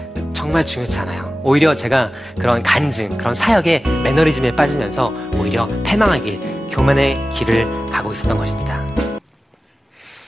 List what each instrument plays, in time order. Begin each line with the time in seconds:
Already playing: grand piano E2 E3 G#3 B3 E4 B4 D#5 E5
0.15 fingered electric bass E2, grand piano G#3 B3 E4 B4, cross-stick, closed hi-hat
0.49 grand piano C#5, kick, closed hi-hat
0.88 grand piano F#1 F#2 G#3 C#4 F#4 A#4, fingered electric bass F#2, kick, closed hi-hat
1.24 grand piano D#5, closed hi-hat
1.61 grand piano G#3 C#4 F#4 A#4 C#5, cross-stick, closed hi-hat
1.99 closed hi-hat
2.36 fingered electric bass F#2, grand piano G#3 C#4 F#4 A#4, closed hi-hat
2.73 grand piano G#5, closed hi-hat
2.92 grand piano E5
3.09 fingered electric bass F#2, grand piano G#3 C#4 F#4 C#5 D#5, cross-stick, closed hi-hat
3.48 grand piano C#5, kick, closed hi-hat
3.85 grand piano B1 B2 D#3 F#3 B3 C#4 D#4 B4, fingered electric bass B1, pedal steel guitar F#4, string section B4 D#5 F#5 C#6, kick, crash
4.22 grand piano B3, ride
4.58 grand piano F#3 C#4 D#4 B4, snare, ride
4.96 grand piano D#4, ride
5.32 fingered electric bass F#2, grand piano F#3 C#4 D#4 G#4, kick, ride
5.68 fingered electric bass B1, grand piano B3, ride
6.04 grand piano F#3 C#4 D#4 B4, kick, snare, ride
6.41 grand piano E3 G#3 C#4, ride
6.78 grand piano C#2 C#3 G#3 C#4 E4 B4, fingered electric bass C#2, pedal steel guitar E4, string section E5 G#5, kick, ride
7.15 ride
7.51 grand piano G#3 C#4 E4 B4, snare, ride
7.88 ride
8.24 fingered electric bass G#1, grand piano G#3 C#4 E4 B4, kick, ride
8.60 fingered electric bass C#2, ride
8.96 grand piano G#3 C#4 E4 B4, kick, snare, ride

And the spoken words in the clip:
정말 중요치 않아요. 오히려 제가 그런 간증, 그런 사역의 매너리즘에 빠지면서 오히려 패망하길, 교만의 길을 가고 있었던 것입니다.